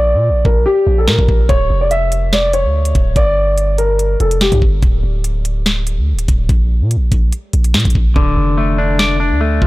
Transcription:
Already playing: A#1 D5
0.14 A#2
0.30 A#1
0.45 A#1 A#4, kick
0.66 G4
0.87 A#1
0.98 A4
1.07 A#2 A#4, snare
1.19 A#1, kick
1.28 A#1, kick
1.49 D1 C#5, kick, closed hi-hat
1.70 F1
1.81 D5
1.91 E5, closed hi-hat
2.12 closed hi-hat
2.33 D5, snare
2.53 C#5, closed hi-hat
2.64 D2
2.85 closed hi-hat
2.95 D1, kick, closed hi-hat
3.16 G1 D5, kick, closed hi-hat
3.58 closed hi-hat
3.78 A#4, closed hi-hat
3.99 closed hi-hat
4.20 F1 A4, closed hi-hat
4.31 closed hi-hat
4.41 G4, snare, closed hi-hat
4.52 G2, kick, closed hi-hat
4.62 G1, kick
4.83 D1, kick, closed hi-hat
5.03 D1
5.24 closed hi-hat
5.45 closed hi-hat
5.66 snare
5.87 closed hi-hat
5.98 D2
6.13 D1
6.19 closed hi-hat
6.28 D1, kick, closed hi-hat
6.49 A#1, kick, closed hi-hat
6.81 A#2
6.91 closed hi-hat
6.96 A#1
7.12 A#1, kick, closed hi-hat
7.33 closed hi-hat
7.53 A#1, closed hi-hat
7.64 closed hi-hat
7.74 A#2, snare, closed hi-hat
7.80 closed hi-hat
7.85 A#1, kick, closed hi-hat
7.90 closed hi-hat
7.95 A#1, kick
8.16 D1 D3, kick
8.37 F1
8.58 A3
8.78 D4
8.99 D5, snare
9.20 D4
9.31 D2
9.41 A3
9.62 D1 F3, kick

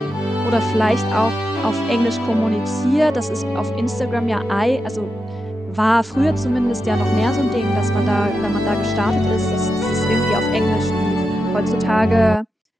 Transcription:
Already playing: A3 G4
0.13 G2 G3 B3 A4
0.48 F#3
0.84 G3 B3 G4
1.21 D4
1.57 C#4 E4
1.93 B3
2.30 D4
3.06 G2 A3 C#4
3.85 B3
6.12 G1 G2 G3 A3 B3 D4 G4
6.30 G3 A3 D4 G4
6.49 G3 B3 D4 G4
6.67 G3 A3 D4 G4
6.85 G1 G2 G3 B3 D4 F#4 G4 F#5
7.04 G3 A3 D4 G4
7.23 G3 B3 D4 G4
7.41 G3 A3 D4 G4
7.59 G1 G2 G3 B3 D4 G4 G5
7.78 G3 A3 D4 G4
7.96 G3 B3 D4 G4
8.15 G3 A3 D4 G4
8.31 G1 G2 G3 B3 D4 E4 G4 E5
8.51 G3 A3 D4 G4
8.69 G3 B3 D4 G4
8.87 G3 A3 D4 G4
9.05 F#1 F#2 D3 A3 D4 F#4 F#5
9.24 F#3 D4 A4
9.43 D3 A3 F#4
9.63 F#3 D4 A4
9.82 F#1 F#2 D3 A3 F#4 B4 B5
10.00 F#3 D4 A4
10.19 D3 A3 F#4
10.37 F#3 D4 A4
10.55 F#1 F#2 D3 A3 F#4 A4 A5
10.74 F#3 D4 A4
10.92 D3 A3 F#4
11.10 F#3 D4 A4
11.27 F#1 F#2 D3 A3 F#4
11.46 F#3 D4 A4
11.64 D3 A3 F#4
11.83 F#3 D4 A4
12.00 F#1 F#2 A3 C#4 F#4
12.19 F#3 C#4 A4

